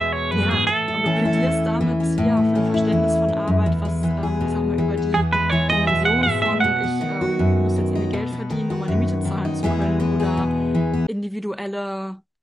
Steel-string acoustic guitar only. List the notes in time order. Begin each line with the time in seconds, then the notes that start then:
Already playing: E2 B2 E3 G#3 B3 G#4
0.32 F#2
0.51 G#2
0.69 A2
0.88 A3
1.06 E3 C#4
1.25 E4
1.43 E2
1.81 E3
2.00 C#4
2.18 A2
2.37 A3
2.55 E3 C#4
2.74 E4
2.92 E2
3.29 G#2
3.48 F#2
3.66 E2
3.85 G#3
4.03 E3 B3
4.23 G#4
4.41 B2
4.78 E3
4.97 B3
5.15 E2
5.34 G#3
5.52 E3 B3
5.72 G#4
5.89 B2
6.26 G#2
6.45 A2
6.64 B2
6.84 B3
7.01 D#3 D#4
7.21 F#4
7.39 F#2
7.76 D#3
7.95 D#4
8.13 B2
8.33 B3
8.50 D#3 D#4
8.70 F#4
8.88 F#2
9.25 D#3
9.45 D#4
9.63 E2 E3 G#3 B3 G#4
9.82 G#3
10.00 E3 B3
10.20 G#4
10.37 B2
10.75 E3
10.93 B3